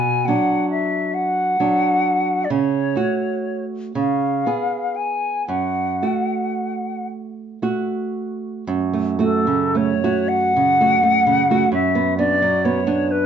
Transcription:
Already playing: nylon-string guitar B2, flute G#5
0.26 nylon-string guitar F#3 D4, flute F#5
0.71 flute E5
1.14 flute F#5
1.60 nylon-string guitar F#3 D4
2.45 flute D5
2.50 nylon-string guitar C#3, flute C#5
2.96 nylon-string guitar A3 F#4
3.95 nylon-string guitar C#3, flute F5
4.46 nylon-string guitar B3 G#4
4.96 flute G#5
5.48 nylon-string guitar F#2, flute F#5
6.02 nylon-string guitar A3 F#4
7.62 nylon-string guitar A3 F#4
8.67 nylon-string guitar F#2
8.93 nylon-string guitar A3
9.19 nylon-string guitar A3 F#4, flute A4
9.47 nylon-string guitar C#3
9.75 nylon-string guitar A3, flute C#5
10.04 nylon-string guitar A3 F#4
10.28 flute F#5
10.56 nylon-string guitar C#3
10.81 nylon-string guitar A3 F#4
11.03 nylon-string guitar A3
11.26 nylon-string guitar C#3
11.51 nylon-string guitar A3 F#4
11.72 nylon-string guitar F#2, flute E5
11.95 nylon-string guitar B3
12.18 nylon-string guitar B3 D4, flute D5
12.42 nylon-string guitar F#3
12.65 nylon-string guitar B3, flute C#5
12.87 nylon-string guitar B3 D4
13.11 flute B4

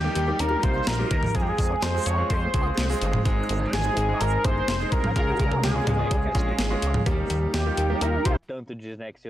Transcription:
Already playing: analog synth lead G4
0.04 grand piano G3 A#3 D#4 G4
0.15 analog synth bass D#2, closed hi-hat
0.27 grand piano G3 A#3 D#4 G4
0.39 analog synth bass D#2, analog synth lead A#4, closed hi-hat
0.63 analog synth bass C2, grand piano G3 A#3 D#4 F4, analog synth lead C5, kick, closed hi-hat
0.87 analog synth bass A#1, analog synth lead A#4, snare, closed hi-hat
0.99 grand piano G3 A#3 D#4 G4
1.11 analog synth bass D#2, analog synth lead A#4, kick, closed hi-hat
1.23 mid tom
1.35 analog synth bass F2, grand piano G#3 C4 F4 G#4, analog synth lead G#4, kick, closed hi-hat
1.42 analog synth lead G4
1.49 analog synth lead G#4
1.58 analog synth bass F2, kick, closed hi-hat
1.82 analog synth bass F2, analog synth lead C5, snare, closed hi-hat
1.94 grand piano G#3 C4 F4 G#4
2.06 analog synth bass F2, analog synth lead C#5, closed hi-hat
2.18 grand piano G#3 C4 F4 G#4
2.30 analog synth bass F2, analog synth lead C5, kick, closed hi-hat
2.54 analog synth bass C#2, grand piano G#3 C4 F4 G#4, kick, closed hi-hat
2.78 analog synth bass C2, snare, closed hi-hat
2.90 grand piano G#3 C4 F4 G#4
3.01 analog synth bass G1, closed hi-hat
3.13 mid tom
3.25 analog synth bass G#1, grand piano G#3 C4 D#4 G#4, kick, closed hi-hat
3.49 analog synth bass G#1, closed hi-hat
3.73 analog synth bass G#1, analog synth lead G#4, snare, closed hi-hat
3.85 grand piano G#3 C4 D#4 G#4
3.97 analog synth bass G#1, closed hi-hat
4.09 grand piano G#3 C4 D#4 G#4
4.21 analog synth bass G#1, analog synth lead A#4, closed hi-hat
4.44 analog synth bass G1, grand piano G#3 C4 D#4 G#4, analog synth lead C5, kick, closed hi-hat
4.68 analog synth bass F1, snare, closed hi-hat
4.80 grand piano G#3 C4 D#4 G#4
4.92 analog synth bass C2, analog synth lead A#4, kick, closed hi-hat
5.04 mid tom
5.16 analog synth bass C#2, grand piano G#3 C#4 F4 G#4, analog synth lead A#4, kick, closed hi-hat
5.39 analog synth bass C#2, analog synth lead A#4, kick, closed hi-hat
5.52 mid tom
5.63 analog synth bass C#2, analog synth lead G#4, snare, closed hi-hat
5.75 grand piano G#3 C#4 F4 G#4
5.87 analog synth bass C#2, closed hi-hat, mid tom
5.99 grand piano G#3 C#4 F4 G#4
6.11 analog synth bass C#2, kick, closed hi-hat
6.35 analog synth bass A#1, grand piano G#3 C#4 F4 G#4, kick, closed hi-hat
6.58 analog synth bass G#1, snare, closed hi-hat
6.70 grand piano G#3 C#4 F4 G#4
6.82 analog synth bass C#2, closed hi-hat
6.94 mid tom
7.06 analog synth bass D#2, grand piano G3 A#3 D#4 G4, kick, closed hi-hat
7.30 analog synth bass D#2, closed hi-hat
7.54 analog synth bass D#2, analog synth lead G4, snare, closed hi-hat
7.66 grand piano G3 A#3 D#4 F4
7.77 analog synth bass D#2, closed hi-hat
7.90 grand piano G3 A#3 D#4 G4
8.01 analog synth bass D#2, analog synth lead A#4, closed hi-hat
8.25 analog synth bass C2, grand piano G3 A#3 D#4 G4, analog synth lead C5, kick, closed hi-hat

